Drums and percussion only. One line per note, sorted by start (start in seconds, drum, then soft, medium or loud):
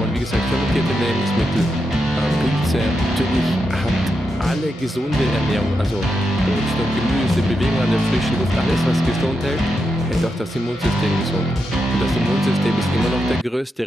0.16 kick loud
0.16 crash medium
0.34 kick loud
0.51 crash medium
0.69 kick loud
0.86 crash medium
1.21 crash medium
1.39 kick loud
1.56 snare loud
1.56 crash loud
1.92 kick loud
1.92 crash medium
2.30 snare medium
2.63 mid tom loud
2.80 floor tom loud
2.98 kick loud
2.98 crash medium
3.35 kick loud
3.35 crash medium
3.70 crash medium
3.88 kick loud
4.06 crash medium
4.27 snare soft
4.42 kick loud
4.42 snare loud
4.42 crash loud
4.79 crash medium
5.13 kick loud
5.13 crash medium
5.50 crash medium
5.85 kick loud
5.85 crash medium
6.03 kick loud
6.21 crash medium
6.39 kick loud
6.56 crash medium
6.92 crash medium
7.10 kick loud
7.27 snare loud
7.27 crash medium
7.63 kick loud
7.63 crash medium
7.98 crash loud
8.16 kick loud
8.33 crash medium
8.52 kick loud
8.69 kick loud
8.69 crash medium
9.04 kick loud
9.04 crash medium
9.41 crash medium
9.59 kick loud
9.77 crash medium
9.97 snare soft
10.13 kick loud
10.13 snare loud
10.13 crash medium
10.49 crash medium
10.84 kick loud
10.84 crash loud
11.21 crash medium
11.56 kick loud
11.56 crash loud
11.74 kick loud
11.91 crash medium
12.09 kick loud
12.25 crash medium
12.63 crash medium
12.83 snare soft
13.00 snare medium
13.16 high tom medium
13.34 mid tom medium